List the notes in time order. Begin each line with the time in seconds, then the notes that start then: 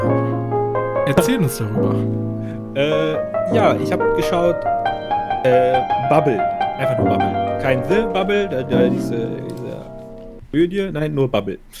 0.02 A#2 F3 C4
0.06 C#4 G#4 C#5
0.32 F4
0.51 G#4
0.75 C5
0.96 C#5
1.16 A#4
1.75 A2 E3 B3 C#4
1.80 G4
2.92 C#5
3.14 D#5
3.34 E5
3.50 G#2 D#3 A#3 C4 G4
3.56 D#5
3.78 G4
4.00 A#4
4.22 D#5
4.44 D5
4.66 F5
4.86 G5
5.11 G#5
5.30 G5
5.52 F5
5.74 G5
5.90 G#5
6.03 F5
6.17 D#5
6.39 F5
6.61 G5
6.83 E5
6.98 G2 F3 A#3 C#4 G4
7.06 F5
7.20 G5
7.34 F5
7.47 D#5
7.69 C#5
7.90 A#4
8.72 C3 G3 A#3 C#4 E4